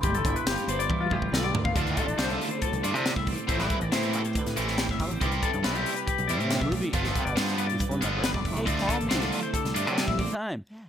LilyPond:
<<
  \new Staff \with { instrumentName = "Glockenspiel" } { \time 4/4 \key d \dorian \tempo 4 = 139 b''2. r4 | r1 | r1 | r1 |
r1 | r1 | }
  \new Staff \with { instrumentName = "Clean electric guitar" } { \time 4/4 \key d \dorian g'16 a'8 b'16 g'8 c''16 d''8 f'16 g'8 a'16 d''8 f''16 | d''8 a'8 c''16 a'8 c''16 a'8 d''16 c''8 e''16 d''8 | c''16 b'8 d''16 c''8 a'16 c''8 b'16 a'8 c''16 e''8 c''16 | d''8 a'8 b'16 g'8 b'16 g'8 d''16 c''8 e''16 d''8 |
b'16 a'8 d''16 c''8 b'16 d''8 b'16 a'8 b'16 d''8 b'16 | d''8 a'8 c''16 a'8 c''16 a'8 d''16 c''8 e''16 d''8 | }
  \new Staff \with { instrumentName = "Clean electric guitar" } { \time 4/4 \key d \dorian << { r8 e'8 f'8 b'8 e'8 f'8 b'4 | e'8 g'8 e'4 g'8 e'4 c'8 | e'16 g'16 b'8 g'4 b'8 g'4 c'8 | <g e' g' b'>8 b'8 g'4 b'8 e'16 g'4~ g'16 |
f'8 b'8 f'4 b'8 f'4 e'8 | e'8 g'8 e'4 g'8 e'4 c'8 | } \\ { <g, g>4. g4 d4. | d4. a4. a,4 | a,4. a4. e4 | c4. g4. b,8 a,8 |
g,4. g4. d4 | d4. a4. a,4 | } >> }
  \new Staff \with { instrumentName = "Overdriven electric guitar" } { \time 4/4 \key d \dorian r1 | <d a d' f'>8 r8 <d a d' f'>8 r4 <d a d' f'>8 r4 | <e a c' e'>8 r8 <e a c' e'>8 r4 <e a c' e'>8 r4 | <c g c' e'>8 r8 <c g c' e'>8 r4 <c g c' e'>8 r4 |
<d f b f'>8 r8 <d f b f'>8 r4 <d f b f'>8 r4 | <d a d' f'>8 r8 <d a d' f'>8 r4 <d a d' f'>8 r4 | }
  \new Staff \with { instrumentName = "Fingered electric bass" } { \clef bass \time 4/4 \key d \dorian g,,8 g,,16 r16 g,,16 r16 g,,8 r8 a,,8 b,,8 d,8 | d,8 r16 a,,16 c,8 r8. c,16 g,16 c8 c,8 r16 | a,,8 r16 a,,16 a,4~ a,16 a,16 a,,8. g,,8 a,,16 | c,8 r16 g,16 b,,8 r8. b,,16 e,16 a,8 b,,8 r16 |
g,,8 r16 g,,16 g,4~ g,16 g,16 g,,8. f,,8 c,16 | d,8 r16 a,,16 c,8 r8. c,16 g,16 c8 bes,,8 r16 | }
  \new DrumStaff \with { instrumentName = "Drums" } \drummode { \time 4/4 <hh bd>16 hh16 <hh bd>16 hh16 <hh sn>16 hh16 hh16 hh16 <bd tommh>8 bd16 bd16 sn8 tomfh16 bd16 | <hh bd>16 hh16 <hh bd>16 hh16 <hh sn>16 hh16 hho16 hh16 <hh bd>16 hh16 hh16 hh16 <hh sn>16 bd16 <hho bd>16 hh16 | <hh bd>16 <hh sn>16 <hh bd>16 hh16 <hh sn>16 hh16 hh16 hh16 <hh bd>16 <hh sn>16 hh16 sn16 <hh sn>16 bd16 <hho bd>16 hh16 | <hh bd>16 hh16 <hh bd>16 hh16 <hh sn>16 hh16 hho16 hh16 <hh bd>16 hh16 hh16 hh16 <hh sn>16 bd16 <hho bd>16 hh16 |
<hh bd>16 <hh sn>16 <hh bd>16 hh16 <hh sn>16 <hh sn>16 hh16 hh16 <hh bd>16 hh16 hh8 <hh sn>16 bd16 <hho bd>16 hh16 | <hh bd>16 <hh sn>16 <hh bd>16 hh16 <hh sn>16 <hh sn>16 hho16 hh16 <hh bd>16 <hh sn>16 hh16 hh16 <hh sn>16 bd16 <hho bd>16 hh16 | }
>>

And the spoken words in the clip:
하네요. 그리고 in the letter에 did John Lennon write down his telephone number? In the movie, it has his phone number. Hey, call me. Call me anytime.